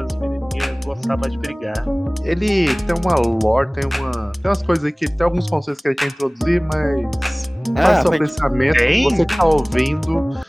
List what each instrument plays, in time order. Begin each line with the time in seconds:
Already playing: nylon-string guitar D#4 D#5
0.10 808-style bass C2, closed hi-hat
0.20 nylon-string guitar C#4 C#5
0.41 nylon-string guitar C4 C5
0.51 808-style bass C2, closed hi-hat
0.62 clap
0.82 closed hi-hat
0.93 808-style bass C3
1.03 nylon-string guitar A#3 A#4, closed hi-hat
1.13 808-style bass C2
1.23 closed hi-hat
1.34 808-style bass C#2
1.44 nylon-string guitar D#4 D#5, closed hi-hat
1.75 808-style bass F1, closed hi-hat
1.86 nylon-string guitar C#4 C#5
1.96 808-style bass G#2
2.06 808-style bass C2, nylon-string guitar D#4 D#5
2.17 closed hi-hat
2.27 nylon-string guitar F3 F4
2.48 nylon-string guitar G3 G4, closed hi-hat
2.68 nylon-string guitar G#3 G#4, clap
2.79 808-style bass F1, closed hi-hat
2.89 closed hi-hat
2.96 808-style bass C2, closed hi-hat
3.03 closed hi-hat
3.10 808-style bass C#2, closed hi-hat
3.17 closed hi-hat
3.24 closed hi-hat
3.31 808-style bass G#2
3.41 808-style bass C#2, closed hi-hat
3.62 808-style bass C#3
3.72 808-style bass C#2
3.82 808-style bass C#2, closed hi-hat
3.93 clap
4.13 closed hi-hat
4.34 closed hi-hat
4.45 808-style bass C#2
4.55 closed hi-hat
4.65 808-style bass D#2
4.76 closed hi-hat
5.06 808-style bass G#1, closed hi-hat
5.38 808-style bass G#2
5.48 closed hi-hat
5.79 closed hi-hat
6.00 clap
6.10 closed hi-hat
6.20 closed hi-hat
6.41 808-style bass C2, nylon-string guitar D#4 D#5, closed hi-hat
6.72 808-style bass C2, closed hi-hat
6.82 nylon-string guitar C#4 C#5
7.03 nylon-string guitar C4 C5
7.13 808-style bass C2, closed hi-hat
7.24 clap
7.44 closed hi-hat
7.55 808-style bass C3
7.65 nylon-string guitar A#3 A#4, closed hi-hat
7.75 808-style bass C2
7.86 closed hi-hat
7.96 808-style bass C#2
8.07 nylon-string guitar D#4 D#5, closed hi-hat
8.37 808-style bass F1, closed hi-hat
8.48 nylon-string guitar C#4 C#5
8.58 808-style bass G#2
8.69 808-style bass C2, nylon-string guitar D#4 D#5
8.79 closed hi-hat
8.90 nylon-string guitar F3 F4
9.10 nylon-string guitar G3 G4, closed hi-hat
9.30 nylon-string guitar G#3 G#4, clap
9.41 808-style bass F1, closed hi-hat
9.51 closed hi-hat
9.58 808-style bass C2, closed hi-hat
9.65 closed hi-hat
9.72 808-style bass C#2, nylon-string guitar D#4 D#5, closed hi-hat
9.79 closed hi-hat
9.86 closed hi-hat
9.93 808-style bass G#2
10.03 808-style bass C#2, closed hi-hat
10.13 nylon-string guitar C#4 C#5
10.24 808-style bass C#3
10.34 808-style bass C#2, nylon-string guitar C4 C5